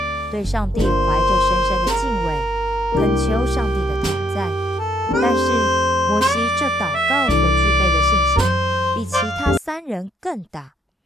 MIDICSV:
0, 0, Header, 1, 5, 480
1, 0, Start_track
1, 0, Key_signature, -1, "major"
1, 0, Tempo, 1083032
1, 349, Time_signature, 4, 2, 24, 8
1, 4243, End_track
2, 0, Start_track
2, 0, Title_t, "Harmonica"
2, 0, Program_c, 0, 22
2, 0, Note_on_c, 0, 74, 70
2, 189, Note_off_c, 0, 74, 0
2, 358, Note_on_c, 0, 72, 74
2, 838, Note_on_c, 0, 70, 63
2, 845, Note_off_c, 0, 72, 0
2, 1323, Note_on_c, 0, 67, 59
2, 1330, Note_off_c, 0, 70, 0
2, 2122, Note_on_c, 0, 69, 60
2, 2129, Note_off_c, 0, 67, 0
2, 2270, Note_off_c, 0, 69, 0
2, 2275, Note_on_c, 0, 72, 75
2, 2734, Note_off_c, 0, 72, 0
2, 2751, Note_on_c, 0, 74, 75
2, 3081, Note_on_c, 0, 76, 75
2, 3088, Note_off_c, 0, 74, 0
2, 3228, Note_on_c, 0, 74, 80
2, 3235, Note_off_c, 0, 76, 0
2, 3708, Note_on_c, 0, 70, 55
2, 3715, Note_off_c, 0, 74, 0
2, 3724, Note_on_c, 0, 72, 76
2, 3730, Note_off_c, 0, 70, 0
2, 3972, Note_off_c, 0, 72, 0
2, 4047, Note_on_c, 0, 72, 53
2, 4047, Note_on_c, 0, 74, 53
2, 4047, Note_on_c, 0, 77, 76
2, 4077, Note_off_c, 0, 72, 0
2, 4078, Note_off_c, 0, 74, 0
2, 4243, Note_off_c, 0, 77, 0
2, 4243, End_track
3, 0, Start_track
3, 0, Title_t, "Grand piano"
3, 0, Program_c, 1, 0
3, 0, Control_c, 1, 64, 127
3, 0, Note_on_c, 1, 60, 40
3, 0, Note_on_c, 1, 62, 37
3, 0, Note_on_c, 1, 65, 38
3, 0, Note_on_c, 1, 69, 43
3, 328, Note_on_c, 1, 58, 42
3, 336, Note_off_c, 1, 62, 0
3, 343, Note_on_c, 1, 62, 37
3, 344, Note_off_c, 1, 60, 0
3, 352, Note_off_c, 1, 65, 0
3, 354, Control_c, 1, 64, 0
3, 356, Note_off_c, 1, 69, 0
3, 360, Note_on_c, 1, 65, 37
3, 375, Note_on_c, 1, 70, 44
3, 429, Control_c, 1, 64, 127
3, 1288, Note_off_c, 1, 58, 0
3, 1295, Note_on_c, 1, 58, 42
3, 1297, Note_off_c, 1, 62, 0
3, 1304, Note_on_c, 1, 62, 37
3, 1309, Note_on_c, 1, 64, 38
3, 1312, Note_off_c, 1, 65, 0
3, 1312, Control_c, 1, 64, 0
3, 1317, Note_on_c, 1, 67, 47
3, 1320, Note_off_c, 1, 70, 0
3, 1393, Control_c, 1, 64, 127
3, 2255, Note_on_c, 1, 57, 42
3, 2260, Note_off_c, 1, 62, 0
3, 2261, Note_off_c, 1, 58, 0
3, 2261, Note_on_c, 1, 60, 38
3, 2267, Note_on_c, 1, 62, 40
3, 2268, Note_off_c, 1, 64, 0
3, 2269, Note_off_c, 1, 67, 0
3, 2273, Control_c, 1, 64, 0
3, 2275, Note_on_c, 1, 67, 47
3, 2362, Control_c, 1, 64, 127
3, 3218, Note_off_c, 1, 62, 0
3, 3225, Note_on_c, 1, 62, 35
3, 3233, Note_on_c, 1, 52, 33
3, 3238, Note_on_c, 1, 69, 37
3, 4186, Note_off_c, 1, 57, 0
3, 4187, Note_off_c, 1, 62, 0
3, 4188, Note_off_c, 1, 60, 0
3, 4192, Note_off_c, 1, 67, 0
3, 4193, Note_on_c, 1, 57, 43
3, 4194, Note_on_c, 1, 60, 40
3, 4194, Note_on_c, 1, 62, 41
3, 4195, Note_off_c, 1, 52, 0
3, 4198, Note_off_c, 1, 69, 0
3, 4199, Note_on_c, 1, 67, 45
3, 4243, Note_off_c, 1, 57, 0
3, 4243, Note_off_c, 1, 60, 0
3, 4243, Note_off_c, 1, 62, 0
3, 4243, Note_off_c, 1, 67, 0
3, 4243, End_track
4, 0, Start_track
4, 0, Title_t, "Upright bass"
4, 0, Program_c, 2, 32
4, 0, Note_on_c, 2, 38, 58
4, 178, Note_off_c, 2, 38, 0
4, 197, Note_on_c, 2, 30, 50
4, 337, Note_off_c, 2, 30, 0
4, 345, Note_on_c, 2, 31, 66
4, 1287, Note_off_c, 2, 31, 0
4, 1306, Note_on_c, 2, 36, 63
4, 1768, Note_off_c, 2, 36, 0
4, 1787, Note_on_c, 2, 42, 62
4, 2249, Note_off_c, 2, 42, 0
4, 2264, Note_on_c, 2, 41, 61
4, 3209, Note_off_c, 2, 41, 0
4, 3228, Note_on_c, 2, 36, 66
4, 3693, Note_off_c, 2, 36, 0
4, 3707, Note_on_c, 2, 42, 65
4, 4174, Note_off_c, 2, 42, 0
4, 4192, Note_on_c, 2, 41, 68
4, 4243, Note_off_c, 2, 41, 0
4, 4243, End_track
5, 0, Start_track
5, 0, Title_t, "Drums"
5, 349, Note_on_c, 9, 25, 31
5, 349, Note_on_c, 9, 38, 23
5, 394, Note_off_c, 9, 38, 0
5, 827, Note_off_c, 9, 25, 0
5, 827, Note_on_c, 9, 25, 29
5, 827, Note_on_c, 9, 38, 32
5, 827, Note_on_c, 9, 44, 47
5, 871, Note_off_c, 9, 38, 0
5, 871, Note_off_c, 9, 44, 0
5, 1307, Note_off_c, 9, 25, 0
5, 1307, Note_on_c, 9, 25, 30
5, 1789, Note_off_c, 9, 25, 0
5, 1789, Note_on_c, 9, 25, 29
5, 1789, Note_on_c, 9, 38, 33
5, 1789, Note_on_c, 9, 44, 46
5, 1834, Note_off_c, 9, 38, 0
5, 1834, Note_off_c, 9, 44, 0
5, 2270, Note_off_c, 9, 25, 0
5, 2270, Note_on_c, 9, 25, 31
5, 2751, Note_off_c, 9, 25, 0
5, 2751, Note_on_c, 9, 25, 32
5, 2751, Note_on_c, 9, 38, 33
5, 2751, Note_on_c, 9, 44, 43
5, 2795, Note_off_c, 9, 38, 0
5, 2795, Note_off_c, 9, 44, 0
5, 3232, Note_off_c, 9, 25, 0
5, 3232, Note_on_c, 9, 25, 28
5, 3232, Note_on_c, 9, 38, 25
5, 3276, Note_off_c, 9, 38, 0
5, 3715, Note_off_c, 9, 25, 0
5, 3715, Note_on_c, 9, 25, 30
5, 3715, Note_on_c, 9, 38, 33
5, 3715, Note_on_c, 9, 44, 37
5, 3760, Note_off_c, 9, 38, 0
5, 3760, Note_off_c, 9, 44, 0
5, 4199, Note_off_c, 9, 25, 0
5, 4199, Note_on_c, 9, 25, 33
5, 4243, Note_off_c, 9, 25, 0
5, 4243, End_track
0, 0, End_of_file